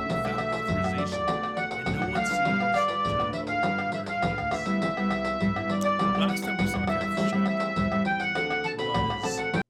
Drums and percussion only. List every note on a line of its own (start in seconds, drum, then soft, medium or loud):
0.10 pandeiro medium
0.10 shaker medium
0.10 surdo medium
0.25 pandeiro soft
0.25 tamborim medium
0.25 shaker soft
0.38 pandeiro medium
0.38 tamborim medium
0.38 shaker medium
0.52 pandeiro medium
0.52 shaker medium
0.68 pandeiro medium
0.68 shaker medium
0.68 surdo medium
0.84 pandeiro soft
0.84 tamborim medium
0.84 shaker soft
0.98 pandeiro medium
1.12 pandeiro medium
1.12 shaker medium
1.12 surdo soft
1.28 pandeiro medium
1.28 tamborim medium
1.28 shaker medium
1.28 surdo soft
1.43 pandeiro soft
1.43 tamborim medium
1.43 shaker soft
1.57 pandeiro medium
1.57 surdo soft
1.71 pandeiro medium
1.71 shaker medium
1.71 surdo soft
1.86 pandeiro medium
1.86 tamborim medium
1.86 shaker medium
1.86 surdo loud
2.02 pandeiro soft
2.02 tamborim medium
2.02 shaker soft
2.02 surdo soft
2.15 pandeiro medium
2.15 tamborim medium
2.15 shaker medium
2.29 pandeiro medium
2.29 shaker medium
2.29 surdo soft
2.45 pandeiro medium
2.45 shaker medium
2.45 surdo medium
2.60 pandeiro soft
2.60 tamborim medium
2.60 shaker soft
2.74 pandeiro medium
2.74 tamborim medium
2.88 pandeiro medium
2.88 shaker medium
3.05 pandeiro medium
3.05 shaker medium
3.05 surdo medium
3.20 pandeiro soft
3.20 tamborim medium
3.20 shaker soft
3.33 pandeiro medium
3.33 shaker medium
3.47 pandeiro medium
3.47 shaker medium
3.47 surdo soft
3.63 pandeiro medium
3.63 tamborim medium
3.63 shaker medium
3.63 surdo medium
3.79 pandeiro soft
3.79 tamborim medium
3.79 shaker soft
3.92 pandeiro medium
3.92 shaker medium
4.06 pandeiro medium
4.06 shaker medium
4.06 surdo soft
4.22 pandeiro medium
4.22 tamborim medium
4.22 shaker medium
4.22 surdo loud
4.38 pandeiro soft
4.38 tamborim medium
4.38 shaker soft
4.38 surdo soft
4.51 pandeiro medium
4.51 tamborim medium
4.51 shaker medium
4.66 pandeiro medium
4.66 shaker medium
4.66 surdo soft
4.82 pandeiro medium
4.82 shaker medium
4.82 surdo medium
4.97 pandeiro soft
4.97 tamborim medium
4.97 shaker soft
5.10 pandeiro medium
5.10 tamborim medium
5.10 shaker medium
5.25 pandeiro medium
5.25 shaker medium
5.40 pandeiro medium
5.40 shaker medium
5.40 surdo medium
5.56 pandeiro soft
5.56 tamborim medium
5.56 shaker soft
5.69 pandeiro medium
5.84 pandeiro medium
5.84 shaker medium
5.84 surdo soft
5.99 pandeiro medium
5.99 tamborim medium
5.99 shaker medium
5.99 surdo medium
6.15 pandeiro soft
6.15 tamborim medium
6.15 shaker soft
6.28 pandeiro medium
6.28 shaker medium
6.42 pandeiro medium
6.42 shaker medium
6.42 surdo soft
6.59 pandeiro medium
6.59 tamborim medium
6.59 shaker medium
6.59 surdo loud
6.74 pandeiro soft
6.74 tamborim medium
6.74 shaker soft
6.74 surdo soft
6.87 pandeiro medium
6.87 tamborim medium
7.01 pandeiro medium
7.01 shaker medium
7.01 surdo soft
7.17 pandeiro medium
7.17 shaker medium
7.17 surdo medium
7.33 pandeiro soft
7.33 tamborim medium
7.33 shaker soft
7.45 pandeiro medium
7.45 tamborim medium
7.60 pandeiro medium
7.60 shaker medium
7.76 pandeiro medium
7.76 shaker medium
7.76 surdo loud
7.92 pandeiro soft
7.92 tamborim medium
7.92 shaker soft
8.05 pandeiro medium
8.20 pandeiro medium
8.20 shaker medium
8.20 surdo soft
8.35 pandeiro medium
8.35 tamborim medium
8.35 shaker medium
8.35 surdo medium
8.50 pandeiro soft
8.50 tamborim medium
8.50 shaker soft
8.64 pandeiro medium
8.64 shaker medium
8.79 pandeiro medium
8.79 shaker medium
8.79 surdo soft
8.94 pandeiro medium
8.94 tamborim medium
8.94 shaker medium
8.94 surdo medium
9.10 pandeiro soft
9.10 tamborim medium
9.10 shaker soft
9.10 surdo soft
9.23 pandeiro medium
9.23 tamborim medium
9.37 pandeiro medium
9.37 shaker medium
9.37 surdo soft
9.54 pandeiro medium
9.54 shaker medium
9.54 surdo medium